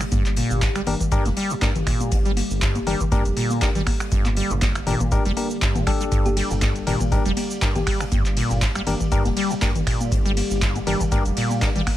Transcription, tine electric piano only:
0.87 D4 G4 A#4
1.12 D4 G4 A#4
1.62 D4 G4 A#4
2.87 D4 G4 A#4
3.12 D4 G4 A#4
3.62 D4 G4 A#4
4.87 D4 G4 A#4
5.12 D4 G4 A#4
5.37 D4 G4 A#4
5.87 D4 G4 A4
6.87 D4 G4 A#4
7.12 D4 G4 A#4
7.62 D4 G4 A#4
8.87 D4 G4 A#4
9.12 D4 G4 A#4
9.62 D4 G4 A#4
10.87 D4 G4 A#4
11.12 D4 G4 A#4
11.62 D4 G4 A#4

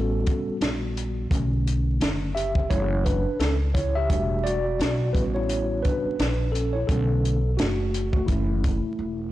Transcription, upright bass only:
Already playing: A1
0.48 muted upright bass stroke
0.61 A#1
1.31 B1
2.01 F#1
2.71 F#1
3.26 muted upright bass stroke
3.39 C#2
4.10 E1
4.79 B1
5.15 A1
6.05 muted upright bass stroke
6.19 A#1
6.89 B1
7.59 F#1
8.29 F#1
8.86 muted upright bass stroke
8.99 E1

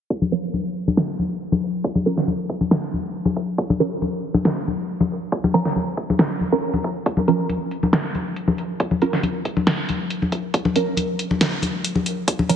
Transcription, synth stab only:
0.32 F3 C#4 A#4
2.06 F3 C#4 A#4
3.80 F3 C#4 A#4
5.54 F3 C#4 A#4
6.52 F3 C#4 A#4
7.28 F3 C#4 A#4
9.02 F3 C#4 A#4
10.76 F3 C#4 A#4
12.49 F3 C#4 A#4

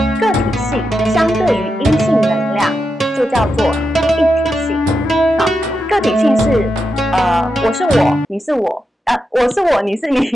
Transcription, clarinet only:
Already playing: C#4
0.53 B3
0.91 A3
1.49 G3
1.86 A3
1.99 A3
2.23 C#4
2.60 D4
3.54 D4
4.06 E4
4.48 D4
5.05 E4
5.41 F#4
5.63 G4
5.73 F#4
5.81 E4
5.89 F#4
6.01 A3
6.07 B3
6.13 A3
6.93 C#4
7.12 B3
7.51 C#4
7.90 D4

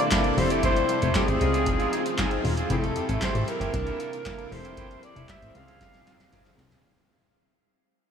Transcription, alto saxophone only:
Already playing: D5
0.39 C5
0.65 C5
1.17 G#4
2.72 A4
3.24 C5
3.49 A#4
4.53 C5
5.04 D5
5.30 E5
5.55 F5

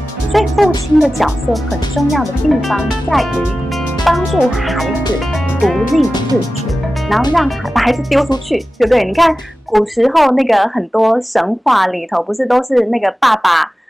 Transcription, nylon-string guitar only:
0.17 B3 D#4
0.21 E4 G#4
1.13 B3 D#4 E4
1.19 G#4
2.33 C4 E4
2.37 F4 A4
3.29 F3 C4 E5
3.35 A4
4.50 C4 C#4
4.54 F4 G#4
5.45 C#3 C4 F4
5.52 G#4
6.65 A#3 D5
6.69 D#4 G4
7.62 A#3 D5
7.66 D#4 G4
8.82 B3 D#4
8.86 E4 G#4
9.79 B3 D#4 E4
9.84 G#4

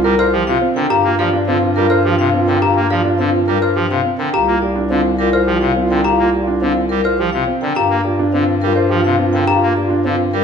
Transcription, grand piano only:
0.04 A#4
0.19 C5
0.34 G4
0.47 F4
0.62 C4
0.76 A#4
0.90 G4
1.04 F4
1.19 G4
1.33 D4
1.48 C4
1.62 F4
1.77 A#4
1.90 C5
2.05 G4
2.34 C4
2.47 A#4
2.62 G4
2.76 F4
2.90 G4
3.04 D4
3.19 C4
3.33 F4
3.47 A#4
3.62 C5
3.76 G4
4.05 C4
4.19 A#4
4.33 G4
4.47 F4
4.62 G4
4.76 D4
4.90 C4
5.33 C5
5.47 G4
5.76 C4
5.91 A#4
6.05 G4
6.18 F4
6.33 G4
6.47 D4
6.62 C4
7.05 C5
7.19 G4
7.47 C4
7.62 A#4
7.76 G4
8.05 G4
8.19 D4
8.33 C4
8.76 C5
8.90 G4
9.18 C4
9.33 A#4
9.47 G4
9.76 G4
9.90 D4
10.04 C4

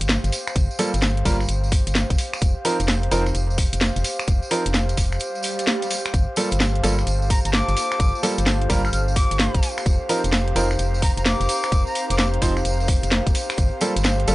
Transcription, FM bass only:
0.01 G1
0.24 G1
0.56 G1
0.94 G1
1.25 G1
1.49 G1
1.87 G1
2.10 G1
2.42 F1
2.80 F1
3.12 F1
3.35 F1
3.73 F1
3.96 F1
4.28 F1
4.66 F1
4.98 F1
6.14 G1
6.52 G1
6.84 G1
7.07 G1
7.45 G1
7.69 G1
8.00 G1
8.38 G1
8.70 G1
8.93 G1
9.31 G1
9.54 G1
9.86 F1
10.24 F1
10.56 F1
10.79 F1
11.17 F1
11.40 F1
11.72 F1
12.10 F1
12.42 F1
12.65 F1
13.03 F1
13.27 F1
13.58 G1
13.96 G1
14.28 G1

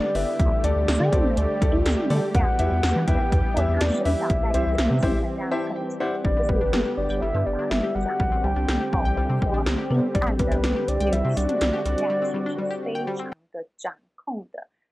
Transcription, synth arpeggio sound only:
6.25 G3
6.37 B3
6.49 G3
6.61 D4
6.73 G3
6.86 G4
7.10 G5
7.22 G3
7.34 B3
7.47 G3
7.59 D4
7.71 G3
7.83 G4
7.96 G3
8.20 G3
8.32 C4
8.44 G3
8.56 D4
8.69 G3
8.81 G4
9.05 G5
9.17 G3
9.30 C4
9.42 G3
9.54 D4
9.66 G3
9.78 G4
9.90 G3
10.15 G3
10.27 C4
10.39 G3
10.52 D4
10.64 G3
10.76 G4
11.00 G5
11.12 G3
11.25 C4
11.37 G3
11.49 D4
11.61 G3
11.73 G4
11.86 G3
12.10 G3
12.22 C4
12.34 G3
12.46 D4
12.58 G3
12.71 G4
12.95 G5
13.07 G3
13.20 C4

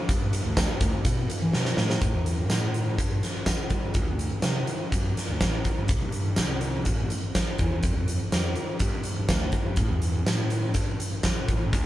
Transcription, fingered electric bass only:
0.08 G2
0.45 D2
0.81 D2
1.05 B2
1.42 E3
1.55 B2
1.77 A2
2.02 A2
2.14 E2
2.49 A2
2.99 G2
3.70 G3
3.95 D2
4.08 D2
4.42 C3
4.93 F#2
5.29 D2
5.41 A1
5.78 G2
5.89 C2
6.02 G2
6.38 C2
6.86 A1
7.60 E2
7.84 F2
7.96 F2
8.33 F2
8.80 G2
9.18 G2
9.29 D2
9.65 G2
9.77 A2
9.90 E2
10.28 A2
10.75 G2
11.48 A1
11.73 D2

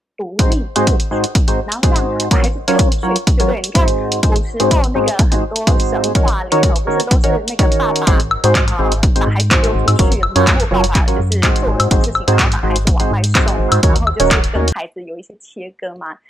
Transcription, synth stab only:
0.39 G#2 C4 D#4 F#4 G#4 C5
0.76 G#2 C4 D#4 F#4 G#4 C5
1.11 G#2 C4 D#4 F#4 G#4 C5
1.48 G#2 C4 D#4 F#4 G#4 C5
1.83 G#2 C4 D#4 F#4 G#4 C5
2.31 F#3 C#4 F4 F#4 A#4 C#5
2.68 F#3 C#4 F4 F#4 A#4 C#5
3.03 F#3 C#4 F4 F#4 A#4 C#5
3.40 F#3 C#4 F4 F#4 A#4 C#5
3.75 G#2 C4 D#4 F#4 G#4 C5
4.23 G#2 C4 D#4 F#4 G#4 C5
4.60 G#2 C4 D#4 F#4 G#4 C5
4.95 G#2 C4 D#4 F#4 G#4 C5
5.32 G#2 C4 D#4 F#4 G#4 C5
5.67 G#2 C4 D#4 F#4 G#4 C5
6.15 D#3 C#4 D#4 F#4 A#4 C#5
6.52 D#3 C#4 D#4 F#4 A#4 C#5
6.87 D#3 C#4 D#4 F#4 A#4 C#5
7.24 D#3 C#4 D#4 F#4 A#4 C#5
7.59 D#3 C#4 D#4 F#4 A#4 C#5
8.07 G#2 C4 D#4 F#4 G#4 C5
8.44 G#2 C4 D#4 F#4 G#4 C5
8.79 G#2 C4 D#4 F#4 G#4 C5
9.16 G#2 C4 D#4 F#4 G#4 C5
9.51 G#2 C4 D#4 F#4 G#4 C5
9.99 F#3 C#4 F4 F#4 A#4 C#5
10.36 F#3 C#4 F4 F#4 A#4 C#5
10.71 F#3 C#4 F4 F#4 A#4 C#5
11.08 F#3 C#4 F4 F#4 A#4 C#5
11.43 G#2 C4 D#4 F#4 G#4 C5
11.91 G#2 C4 D#4 F#4 G#4 C5
12.28 G#2 C4 D#4 F#4 G#4 C5
12.63 G#2 C4 D#4 F#4 G#4 C5
13.00 G#2 C4 D#4 F#4 G#4 C5
13.35 G#2 C4 D#4 F#4 G#4 C5
13.83 D#3 C#4 D#4 F#4 A#4 C#5
14.20 D#3 C#4 D#4 F#4 A#4 C#5
14.55 D#3 C#4 D#4 F#4 A#4 C#5

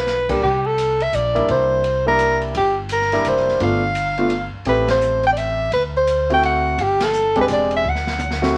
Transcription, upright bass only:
Already playing: B1
0.42 C2
1.12 A#1
1.48 C2
2.55 G1
3.24 F1
3.60 G1
4.54 muted upright bass stroke
4.65 A1
5.72 D2
6.78 G1
7.49 E1
7.84 D2

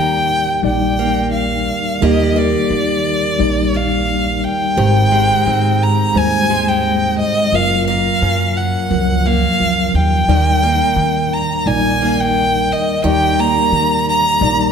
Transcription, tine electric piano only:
Already playing: D#2 D#3 G3 D#4 D5
0.63 G3 D#4 D5
2.01 D#2 D#3 G3 D#4 A#4
3.39 G3 D#4 D5
4.77 G#1 G#2 G#3 G4 C5
6.14 G3 G#3 C5
7.53 F#1 F#2 F#3 F4 A#4
8.91 F3 F#3 A#4
10.28 D#2 D#3 G3 D#4 D5
11.67 G3 D#4 D5
13.05 D#2 D#3 G3 D#4 D5
14.41 G3 D#4 D5

